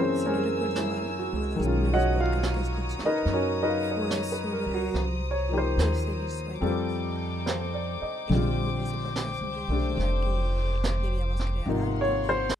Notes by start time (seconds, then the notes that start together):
Already playing: F#2 E3 G#3 A#3 C#4 A#4 G#5 E6
0.00 C4 C5
0.26 C#4 G#4 A#4 C#5
0.75 E4, snare, hi-hat pedal
1.19 F#4
1.33 C2
1.56 B1 D#3 G#3, brush sweep
1.60 C#4 C#5 A#5 D#6
1.67 F4
1.94 F#4 C#5 D#5 F#5
2.20 F4 F5
2.43 snare, hi-hat pedal
2.99 muted upright bass stroke, snare
3.05 D#4 A#4 B4 D#5
3.26 F#2, brush sweep, snare
3.33 C#4 F#4 A#4 C#5
3.62 D#4 A#4 B4 D#5
3.69 F5
3.91 D#5
4.10 C#5, snare, hi-hat pedal
4.32 B4
4.52 A#4
4.66 C#2
4.74 F#4
4.93 C2 C5, brush sweep, snare
5.31 C#5
5.49 F3 A#3 D#4
5.54 G4
5.58 C5
5.77 D#2, snare, hi-hat pedal
6.61 F2 G3 C4 D#4 F4 A4 G5 D6, brush sweep
7.46 C5, snare, hi-hat pedal
7.74 D5
8.02 D#5, muted upright bass stroke
8.29 A#1 D3 G3 C5, brush sweep, snare
8.34 C4 F4
9.16 snare, hi-hat pedal
9.41 C2
9.69 B1 A3 D4
9.74 G4
9.97 F1, brush sweep, snare
10.84 snare, hi-hat pedal
11.39 snare
11.66 G#1 C3 F3 A#3 D#4 A#4 F5 F#5 C6, brush sweep
12.01 C#5
12.29 C5
12.49 snare, hi-hat pedal